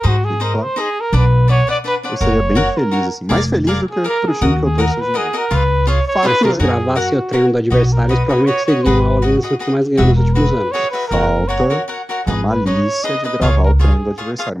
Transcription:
<<
  \new Staff \with { instrumentName = "Cavaquinho" } { \time 3/4 \key fis \major \tempo 4 = 161 <dis' gis' bis' dis''>8 r8 <dis' gis' bis' dis''>8 r8 <dis' gis' bis' dis''>8 r8 | <d' b' d'' fis''>8 r8 <d' b' d'' fis''>8 <d' b' d'' fis''>8 <d' b' d'' fis''>8 <d' b' d'' fis''>8 | <fis' ais' cis'' fis''>8 r8 <fis' ais' cis'' fis''>8 r8 <fis' ais' cis'' fis''>8 r8 | <gis' ais' d'' eis''>8 r8 <gis' ais' d'' eis''>8 r8 <gis' ais' d'' eis''>8 r8 |
<fis' ais' dis'' fis''>8 r8 <fis' ais' dis'' fis''>8 r8 <fis' ais' dis'' fis''>8 <fis' ais' dis'' fis''>8 | <eis' gis' cis'' eis''>8 r8 <eis' gis' cis'' eis''>8 r8 <eis' gis' cis'' eis''>8 <eis' gis' cis'' eis''>8 | <fis' ais' cis'' fis''>8 r8 <fis' ais' cis'' fis''>8 r8 <fis' ais' cis'' fis''>8 r8 | \key b \major <fis' b' cis'' dis''>8 r8 <fis' b' cis'' dis''>8 <fis' b' cis'' dis''>8 <fis' b' cis'' dis''>8 <fis' b' cis'' dis''>8 |
<fis' gis' b' dis''>8 r8 <fis' gis' b' dis''>8 <fis' gis' b' dis''>8 <fis' gis' b' dis''>8 r8 | <fis' gis' b' e''>8 r8 <fis' gis' b' e''>8 r8 <fis' gis' b' e''>8 <fis' gis' b' e''>8 | <fis' ais' cis'' fis''>8 r8 <fis' ais' cis'' fis''>8 <fis' ais' cis'' fis''>8 <fis' ais' cis'' fis''>8 <fis' ais' cis'' fis''>8 | <dis' gis' b' dis''>8 r8 <dis' gis' b' dis''>8 r8 <dis' gis' b' dis''>8 <dis' gis' b' dis''>8 |
<eis' gis' cis'' eis''>8 r8 <eis' gis' cis'' eis''>8 r8 <eis' gis' cis'' eis''>8 <eis' gis' cis'' eis''>8 | }
  \new Staff \with { instrumentName = "Trumpet" } { \time 3/4 \key fis \major fis'8 gis'8 ais'8 bis'8 gis'8 ais'8 | b'4 cis''8 d''8 b'8 cis''8~ | cis''4. ais'4 r8 | r4. gis'8 ais'8 gis'8 |
fis'8 gis'8 ais'8 b'8 gis'8 ais'8 | b'4 cis''8 cis''8 b'8 ais'8 | gis'4 fis'4. r8 | \key b \major fis'8 ais'8 b'4 cis''8 cis''8 |
b'4 fis'4 r4 | fis'8 ais'8 b'4 cis''8 b'8 | ais'4 cis''4 r4 | gis'8 b'8 cis''4 dis''8 dis''8 |
cis''8 ais'8 gis'4 r4 | }
  \new Staff \with { instrumentName = "Upright bass" } { \clef bass \time 3/4 \key fis \major gis,2 r4 | b,,2 r4 | fis,,2 r4 | eis,,2 r4 |
dis,2 r4 | cis,2 r4 | fis,2 r4 | \key b \major b,,2 r4 |
gis,,2 r4 | e,,2 r4 | fis,,2 r4 | gis,,2 r4 |
cis,2 r4 | }
>>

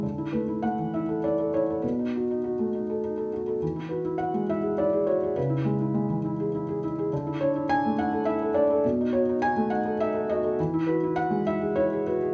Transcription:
\new Staff \with { instrumentName = "Felt piano" } { \time 3/4 \key d \lydian \tempo 4 = 102 << { r8 b'8 fis''8 e''8 d''8 cis''8 | b'2~ b'8 r8 | r8 b'8 fis''8 e''8 d''8 cis''8 | b'2~ b'8 r8 |
r8 cis''8 gis''8 fis''8 e''8 d''8 | r8 cis''8 gis''8 fis''8 e''8 dis''8 | r8 b'8 fis''8 e''8 cis''8 b'8 | } \\ { d16 e'16 a16 e'16 a16 e16 e'16 a'16 e'16 a'16 e'16 a'16 | b,16 dis'16 fis'16 dis'16 fis'16 a16 dis'16 a'16 dis'16 a'16 fis'16 a'16 | e16 e'16 fis'16 e'16 fis'16 gis16 e'16 gis'16 e'16 gis'16 fis'16 gis'16 | cis16 e'16 gis16 e'16 gis16 e16 e'16 gis'16 e'16 gis'16 e'16 gis'16 |
d16 e'16 d'16 e'16 d'16 a16 e'16 a'16 e'16 a'16 d'16 a'16 | b,16 dis'16 fis'16 dis'16 fis'16 a16 dis'16 a'16 dis'16 a'16 fis'16 a'16 | e16 e'16 fis'16 e'16 fis'16 gis16 e'16 gis'16 e'16 gis'16 fis'16 gis'16 | } >> }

